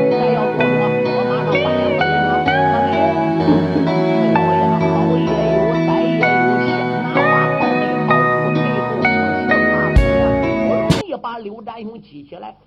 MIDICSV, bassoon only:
0, 0, Header, 1, 2, 480
1, 0, Start_track
1, 0, Tempo, 937500
1, 1261, Time_signature, 4, 2, 24, 8
1, 5639, End_track
2, 0, Start_track
2, 0, Title_t, "Bassoon"
2, 0, Program_c, 0, 70
2, 61, Note_on_c, 0, 59, 80
2, 272, Note_off_c, 0, 59, 0
2, 298, Note_on_c, 0, 47, 93
2, 511, Note_off_c, 0, 47, 0
2, 539, Note_on_c, 0, 47, 76
2, 778, Note_on_c, 0, 42, 76
2, 785, Note_off_c, 0, 47, 0
2, 990, Note_off_c, 0, 42, 0
2, 1019, Note_on_c, 0, 40, 77
2, 1231, Note_off_c, 0, 40, 0
2, 1258, Note_on_c, 0, 42, 100
2, 1682, Note_off_c, 0, 42, 0
2, 1740, Note_on_c, 0, 42, 94
2, 1952, Note_off_c, 0, 42, 0
2, 1980, Note_on_c, 0, 54, 91
2, 2220, Note_on_c, 0, 42, 88
2, 2228, Note_off_c, 0, 54, 0
2, 2432, Note_off_c, 0, 42, 0
2, 2460, Note_on_c, 0, 42, 83
2, 2672, Note_off_c, 0, 42, 0
2, 2700, Note_on_c, 0, 37, 77
2, 2911, Note_off_c, 0, 37, 0
2, 3181, Note_on_c, 0, 47, 92
2, 3604, Note_off_c, 0, 47, 0
2, 3661, Note_on_c, 0, 47, 92
2, 3872, Note_off_c, 0, 47, 0
2, 3900, Note_on_c, 0, 59, 87
2, 4112, Note_off_c, 0, 59, 0
2, 4142, Note_on_c, 0, 47, 91
2, 4353, Note_off_c, 0, 47, 0
2, 4382, Note_on_c, 0, 47, 76
2, 4621, Note_on_c, 0, 42, 77
2, 4629, Note_off_c, 0, 47, 0
2, 4832, Note_off_c, 0, 42, 0
2, 4861, Note_on_c, 0, 40, 67
2, 5072, Note_off_c, 0, 40, 0
2, 5100, Note_on_c, 0, 42, 95
2, 5401, Note_off_c, 0, 42, 0
2, 5583, Note_on_c, 0, 42, 88
2, 5639, Note_off_c, 0, 42, 0
2, 5639, End_track
0, 0, End_of_file